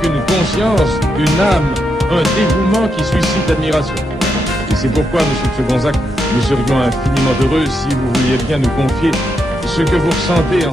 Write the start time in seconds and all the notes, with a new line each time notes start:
Already playing: A#2 D#3 G3 A#3 D#4 A#4 D5
0.04 A#1 C4, closed hi-hat
0.18 A#3
0.28 D2, snare, closed hi-hat, tambourine
0.42 G3
0.52 A#1 G3 A#3 D4 D#4 A#4, muted clean electric guitar stroke, closed hi-hat
0.67 F3
0.76 C2 C3 G3 A#3 C4 D#4 A#4, kick, closed hi-hat
0.91 muted clean electric guitar stroke
1.02 C2 D#4 G4, kick, closed hi-hat
1.16 A#3 A#4
1.26 C2, muted clean electric guitar stroke, snare, closed hi-hat, tambourine
1.40 C4
1.51 C2 D#4, kick, closed hi-hat
1.76 C2 A#4, muted clean electric guitar stroke, closed hi-hat
2.00 C2 C4, kick, closed hi-hat
2.14 A#3
2.25 D#2 C5, snare, closed hi-hat, tambourine
2.39 G3
2.48 C2 C3 D#3 G#3 C4 D#4 F4 C5, muted clean electric guitar stroke, kick, closed hi-hat
2.63 F3
2.74 C5, closed hi-hat
2.88 muted clean electric guitar stroke
2.99 C2 D#4, closed hi-hat
3.12 A#3, kick
3.23 C2, muted clean electric guitar stroke, snare, closed hi-hat, tambourine
3.37 C4
3.48 C2 D#4, kick, closed hi-hat
3.73 C2, muted clean electric guitar stroke, closed hi-hat
3.86 G#3 F4 C5
3.97 C2 C4, closed hi-hat
4.11 G#3
4.21 C2 G#3 F4 C5, snare, closed hi-hat, tambourine
4.35 A#3
4.46 G1 G#3 F4 C5, muted clean electric guitar stroke, open hi-hat
4.60 G#3
4.70 G#1 G#2 C3 G#3 C4 D#4 C5, kick, closed hi-hat
4.84 muted clean electric guitar stroke
4.95 G#1 A#3, kick, closed hi-hat
5.20 G#1 C4 G#4, snare, closed hi-hat
5.45 G#1, muted clean electric guitar stroke, kick, closed hi-hat
5.58 A#3
5.69 G#1 D#4, closed hi-hat
5.94 G#1 C4, kick, closed hi-hat
6.18 G#1 A#4, muted clean electric guitar stroke, snare, closed hi-hat
6.43 G#1 A#3 G#4, kick, closed hi-hat
6.57 G#3
6.67 F1 F3 G3 C4 F4 G4 C5, closed hi-hat
6.81 muted clean electric guitar stroke
6.92 F1 G3 F4, closed hi-hat
7.06 kick
7.17 F1 C4, snare, closed hi-hat
7.41 F1, muted clean electric guitar stroke, kick, closed hi-hat
7.55 A#3
7.66 F1 G4, closed hi-hat
7.90 F1 C4 D#4, closed hi-hat
8.15 F1, muted clean electric guitar stroke, snare, closed hi-hat
8.40 F1 A#3, closed hi-hat
8.53 G3
8.63 G1 G2 F3 G3 A#3 D4 F4 G4 A#4, kick, closed hi-hat
8.78 muted clean electric guitar stroke
8.89 G1 A#3 A#4, kick, closed hi-hat
9.13 G1 C4 C5, snare, closed hi-hat
9.38 G1 D5, muted clean electric guitar stroke, kick, closed hi-hat
9.52 A#3
9.63 G1 A#4, closed hi-hat
9.87 G1 C4, kick, closed hi-hat
10.11 G1, muted clean electric guitar stroke, snare, closed hi-hat
10.35 C2 C3 G3 A#3 C4 D#4 G4 A#4, kick, closed hi-hat
10.50 G3
10.56 G4
10.61 C4 F4, closed hi-hat